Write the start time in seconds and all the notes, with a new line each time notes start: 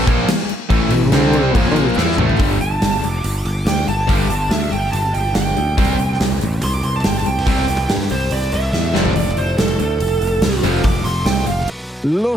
0.06 A#1 A#2 F3 A#3, kick, crash
0.28 snare, crash
0.49 crash
0.70 A1 A2 E3 A3, kick, crash
0.90 A1 A2 E3, crash
1.12 C2 C3 G3 C4, snare, crash
1.33 crash
1.55 A#1 A#2 F3 A#3, kick, crash
1.76 crash
1.97 E2 E3 B3 E4, snare
2.18 A1 A2 E3 A3, mid tom
2.29 floor tom
2.39 G1 G2 D3 G3, kick, open hi-hat
2.60 G1 A5, open hi-hat
2.82 G1, snare, open hi-hat
3.03 F1 D6, open hi-hat
3.24 G1, open hi-hat
3.45 G1 D6, open hi-hat
3.66 D2 G5, snare, open hi-hat
3.87 G1 A5, open hi-hat
4.08 G1 G2 D3 G3 D6, kick, open hi-hat
4.29 G1 A5, open hi-hat
4.50 D2 E5, snare, open hi-hat
4.72 G1 G5, open hi-hat
4.92 G1 A5, open hi-hat
5.14 G1 G5, open hi-hat
5.35 G1 G5, snare, open hi-hat
5.57 D2, open hi-hat
5.78 C2 C3 G3 C4, kick, open hi-hat
5.98 C2, open hi-hat
6.20 C2, snare, open hi-hat
6.41 A1, open hi-hat
6.62 C2 C6, open hi-hat
6.74 D6
6.83 C2 C6, open hi-hat
6.96 A5
7.04 G1 G5, snare, open hi-hat
7.17 A5
7.26 C2 G5, open hi-hat
7.47 C2 C3 G3 C4 G5, kick, open hi-hat
7.68 C2, open hi-hat
7.89 G2, snare, open hi-hat
8.10 C2 C5, open hi-hat
8.31 C2 D5, open hi-hat
8.42 snare
8.52 C2 E5, open hi-hat
8.73 E2, snare
8.94 F1 F2 C3 F3 D5, snare
9.06 floor tom
9.16 F1 D5, open hi-hat
9.37 F1 C5, open hi-hat
9.58 F1 A4, snare, open hi-hat
9.80 D2 A4, open hi-hat
10.00 F1, open hi-hat
10.21 F1, open hi-hat
10.42 C2, snare, open hi-hat
10.63 F1 F2 C3 F3, open hi-hat
10.84 F1 D6, kick, open hi-hat
11.05 F1 C6, open hi-hat
11.26 C2 G5, snare, open hi-hat
11.47 F1 F5, open hi-hat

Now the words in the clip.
Uh, produttori esecutivi. Lo